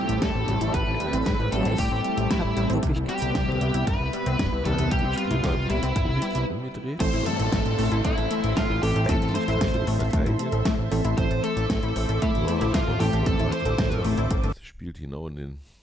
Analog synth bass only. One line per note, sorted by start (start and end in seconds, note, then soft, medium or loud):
0.09 0.19 A1 medium
0.22 0.32 A2 loud
0.35 0.45 A1 medium
0.48 0.58 A1 medium
0.61 0.71 A1 medium
0.74 0.84 A1 loud
0.87 0.97 A1 medium
1.13 1.23 A1 medium
1.26 1.36 A1 loud
1.39 1.49 A1 medium
1.52 1.63 A1 loud
1.66 1.76 A1 medium
1.79 1.89 A2 loud
1.92 2.02 A1 medium
2.18 2.28 A1 medium
2.31 2.41 A2 loud
2.44 2.54 A1 medium
2.57 2.67 A1 medium
2.70 2.80 A1 medium
2.83 2.93 C2 loud
2.96 3.06 C2 medium
3.22 3.32 C2 medium
3.35 3.45 C2 loud
3.48 3.58 C2 medium
3.61 3.71 C2 medium
3.74 3.84 C2 medium
3.87 3.97 G1 loud
4.00 4.10 C2 medium
4.26 4.36 C2 medium
4.39 4.49 G1 loud
4.53 4.63 C2 medium
4.66 4.76 C2 loud
4.79 4.89 C2 medium
4.92 5.02 C2 loud
5.05 5.15 C2 medium
5.31 5.41 C2 medium
5.44 5.54 C2 loud
5.57 5.67 C2 medium
5.70 5.80 C2 medium
5.83 5.93 C2 medium
5.96 6.06 G1 loud
6.09 6.19 C2 medium
6.35 6.45 C2 medium
7.00 7.10 A1 loud
7.13 7.23 A1 medium
7.39 7.49 A1 medium
7.53 7.63 A1 loud
7.66 7.76 A1 medium
7.79 7.89 A1 medium
7.92 8.02 A1 medium
8.05 8.15 A2 loud
8.18 8.28 A1 medium
8.44 8.54 A1 medium
8.57 8.67 A2 loud
8.70 8.80 A1 medium
8.83 8.93 A1 loud
8.96 9.06 A1 medium
9.09 9.19 A1 loud
9.22 9.32 A1 medium
9.48 9.58 A1 medium
9.61 9.71 A1 loud
9.74 9.84 A1 medium
9.87 9.97 A1 medium
10.00 10.10 A1 medium
10.13 10.23 A2 loud
10.26 10.36 A1 medium
10.52 10.62 A1 medium
10.65 10.76 A2 loud
10.79 10.89 A1 medium
10.91 11.02 A1 loud
11.05 11.15 A1 medium
11.18 11.28 A1 loud
11.31 11.41 A1 medium
11.57 11.67 A1 medium
11.70 11.80 A1 loud
11.83 11.93 A1 medium
11.96 12.06 A1 medium
12.09 12.19 A1 medium
12.22 12.32 A2 loud
12.35 12.45 A1 medium
12.61 12.71 A1 medium
12.74 12.84 A2 loud
12.87 12.97 A1 medium
13.00 13.10 A1 medium
13.13 13.23 A1 medium
13.26 13.36 A1 loud
13.39 13.49 A1 medium
13.65 13.76 A1 medium
13.79 13.89 A1 loud
13.92 14.02 A1 medium
14.05 14.15 A1 medium
14.18 14.28 A1 medium
14.31 14.41 A1 loud
14.44 14.53 G1 medium